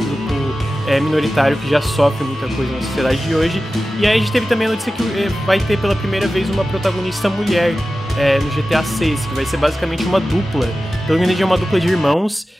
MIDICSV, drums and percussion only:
0, 0, Header, 1, 2, 480
1, 0, Start_track
1, 0, Tempo, 626305
1, 455, Time_signature, 4, 2, 24, 8
1, 9303, End_track
2, 0, Start_track
2, 0, Title_t, "Drums"
2, 0, Note_on_c, 9, 38, 104
2, 74, Note_off_c, 9, 38, 0
2, 225, Note_on_c, 9, 36, 98
2, 227, Note_on_c, 9, 46, 42
2, 301, Note_off_c, 9, 36, 0
2, 304, Note_off_c, 9, 46, 0
2, 462, Note_on_c, 9, 36, 100
2, 463, Note_on_c, 9, 46, 62
2, 538, Note_off_c, 9, 36, 0
2, 539, Note_off_c, 9, 46, 0
2, 705, Note_on_c, 9, 46, 47
2, 782, Note_off_c, 9, 46, 0
2, 941, Note_on_c, 9, 46, 63
2, 953, Note_on_c, 9, 38, 100
2, 1018, Note_off_c, 9, 46, 0
2, 1030, Note_off_c, 9, 38, 0
2, 1183, Note_on_c, 9, 46, 51
2, 1260, Note_off_c, 9, 46, 0
2, 1420, Note_on_c, 9, 36, 105
2, 1421, Note_on_c, 9, 46, 72
2, 1497, Note_off_c, 9, 36, 0
2, 1498, Note_off_c, 9, 46, 0
2, 1660, Note_on_c, 9, 46, 50
2, 1737, Note_off_c, 9, 46, 0
2, 1908, Note_on_c, 9, 38, 60
2, 1985, Note_off_c, 9, 38, 0
2, 2152, Note_on_c, 9, 38, 78
2, 2229, Note_off_c, 9, 38, 0
2, 2270, Note_on_c, 9, 38, 71
2, 2347, Note_off_c, 9, 38, 0
2, 2379, Note_on_c, 9, 36, 107
2, 2381, Note_on_c, 9, 49, 108
2, 2455, Note_off_c, 9, 36, 0
2, 2458, Note_off_c, 9, 49, 0
2, 2619, Note_on_c, 9, 36, 83
2, 2624, Note_on_c, 9, 51, 67
2, 2695, Note_off_c, 9, 36, 0
2, 2701, Note_off_c, 9, 51, 0
2, 2862, Note_on_c, 9, 51, 88
2, 2874, Note_on_c, 9, 38, 105
2, 2938, Note_off_c, 9, 51, 0
2, 2951, Note_off_c, 9, 38, 0
2, 3098, Note_on_c, 9, 36, 80
2, 3104, Note_on_c, 9, 51, 60
2, 3175, Note_off_c, 9, 36, 0
2, 3180, Note_off_c, 9, 51, 0
2, 3342, Note_on_c, 9, 51, 89
2, 3419, Note_off_c, 9, 51, 0
2, 3578, Note_on_c, 9, 51, 59
2, 3655, Note_off_c, 9, 51, 0
2, 3819, Note_on_c, 9, 51, 80
2, 3831, Note_on_c, 9, 38, 104
2, 3896, Note_off_c, 9, 51, 0
2, 3908, Note_off_c, 9, 38, 0
2, 4054, Note_on_c, 9, 36, 79
2, 4057, Note_on_c, 9, 51, 63
2, 4131, Note_off_c, 9, 36, 0
2, 4133, Note_off_c, 9, 51, 0
2, 4291, Note_on_c, 9, 36, 106
2, 4291, Note_on_c, 9, 51, 86
2, 4367, Note_off_c, 9, 36, 0
2, 4368, Note_off_c, 9, 51, 0
2, 4524, Note_on_c, 9, 51, 67
2, 4529, Note_on_c, 9, 36, 84
2, 4601, Note_off_c, 9, 51, 0
2, 4606, Note_off_c, 9, 36, 0
2, 4761, Note_on_c, 9, 51, 91
2, 4773, Note_on_c, 9, 38, 111
2, 4837, Note_off_c, 9, 51, 0
2, 4850, Note_off_c, 9, 38, 0
2, 5003, Note_on_c, 9, 51, 67
2, 5006, Note_on_c, 9, 36, 79
2, 5079, Note_off_c, 9, 51, 0
2, 5083, Note_off_c, 9, 36, 0
2, 5237, Note_on_c, 9, 51, 95
2, 5314, Note_off_c, 9, 51, 0
2, 5487, Note_on_c, 9, 51, 70
2, 5564, Note_off_c, 9, 51, 0
2, 5725, Note_on_c, 9, 51, 96
2, 5737, Note_on_c, 9, 38, 106
2, 5801, Note_off_c, 9, 51, 0
2, 5814, Note_off_c, 9, 38, 0
2, 5963, Note_on_c, 9, 51, 67
2, 5965, Note_on_c, 9, 36, 78
2, 6040, Note_off_c, 9, 51, 0
2, 6042, Note_off_c, 9, 36, 0
2, 6206, Note_on_c, 9, 36, 108
2, 6207, Note_on_c, 9, 51, 97
2, 6283, Note_off_c, 9, 36, 0
2, 6283, Note_off_c, 9, 51, 0
2, 6442, Note_on_c, 9, 51, 69
2, 6446, Note_on_c, 9, 36, 86
2, 6518, Note_off_c, 9, 51, 0
2, 6523, Note_off_c, 9, 36, 0
2, 6682, Note_on_c, 9, 51, 92
2, 6694, Note_on_c, 9, 38, 107
2, 6759, Note_off_c, 9, 51, 0
2, 6771, Note_off_c, 9, 38, 0
2, 6928, Note_on_c, 9, 36, 83
2, 6930, Note_on_c, 9, 51, 68
2, 7004, Note_off_c, 9, 36, 0
2, 7007, Note_off_c, 9, 51, 0
2, 7168, Note_on_c, 9, 51, 89
2, 7244, Note_off_c, 9, 51, 0
2, 7412, Note_on_c, 9, 51, 64
2, 7489, Note_off_c, 9, 51, 0
2, 7648, Note_on_c, 9, 51, 93
2, 7660, Note_on_c, 9, 38, 106
2, 7725, Note_off_c, 9, 51, 0
2, 7737, Note_off_c, 9, 38, 0
2, 7894, Note_on_c, 9, 36, 84
2, 7896, Note_on_c, 9, 51, 61
2, 7971, Note_off_c, 9, 36, 0
2, 7973, Note_off_c, 9, 51, 0
2, 8137, Note_on_c, 9, 36, 102
2, 8144, Note_on_c, 9, 51, 87
2, 8214, Note_off_c, 9, 36, 0
2, 8221, Note_off_c, 9, 51, 0
2, 8374, Note_on_c, 9, 51, 65
2, 8376, Note_on_c, 9, 36, 78
2, 8451, Note_off_c, 9, 51, 0
2, 8452, Note_off_c, 9, 36, 0
2, 8620, Note_on_c, 9, 51, 87
2, 8632, Note_on_c, 9, 38, 103
2, 8696, Note_off_c, 9, 51, 0
2, 8709, Note_off_c, 9, 38, 0
2, 8859, Note_on_c, 9, 36, 81
2, 8862, Note_on_c, 9, 51, 63
2, 8936, Note_off_c, 9, 36, 0
2, 8939, Note_off_c, 9, 51, 0
2, 9102, Note_on_c, 9, 51, 93
2, 9178, Note_off_c, 9, 51, 0
2, 9303, End_track
0, 0, End_of_file